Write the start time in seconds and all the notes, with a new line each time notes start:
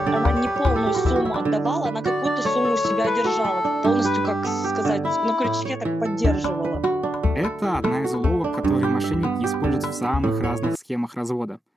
Already playing: G2 A3 G4 C#5 E5 F#5 G5
0.06 D3 D5, calabash click
0.16 E5
0.25 D5, calabash thump, calabash click
0.35 C#5, calabash click
0.46 B4
0.55 C#5, calabash click
0.65 A2 B4, calabash thump, calabash click
0.76 A4
0.86 G4
0.95 F#4, calabash click
1.05 E3 E4, calabash thump, calabash click
1.15 F#4, calabash click
1.25 E4
1.34 D4, calabash click
1.45 D3
1.65 D4
1.85 B4
2.05 F#4 D5
2.25 D4 D5
2.45 A3 C#5
2.65 A4
2.85 E4
3.04 A3 B4
3.24 F#4 A4
3.45 A3
3.65 D4
3.84 G2 G4
4.04 G4 B4
4.25 G4 E5
4.44 B3 A4
4.64 G4
4.84 D3 F#4
5.04 E4 E5
5.44 A2
5.65 C#5
5.85 E3
6.05 A4
6.24 D3, calabash thump
6.44 D4, calabash click
6.55 calabash click
6.65 B4, calabash click
6.74 calabash thump
6.84 F#4, calabash click
7.03 D4, calabash click
7.14 calabash click
7.23 A3, calabash thump
7.43 A4, calabash click
7.64 E4, calabash click
7.74 calabash thump
7.84 A3, calabash click
7.94 calabash click
8.04 F#4
8.14 calabash click
8.24 A3, calabash thump
8.44 D4
8.54 calabash click
8.64 G2, calabash thump, calabash click
8.73 calabash click
8.83 G4, calabash click
9.04 E5
9.13 calabash thump, calabash click
9.23 B3, calabash click
9.33 calabash click
9.44 G4, calabash click
9.54 calabash click
9.64 D3, calabash thump, calabash click
9.83 E5, calabash click
10.04 B4
10.13 calabash thump, calabash click
10.24 A2, calabash thump
10.43 C#5, calabash thump
10.63 E3, calabash click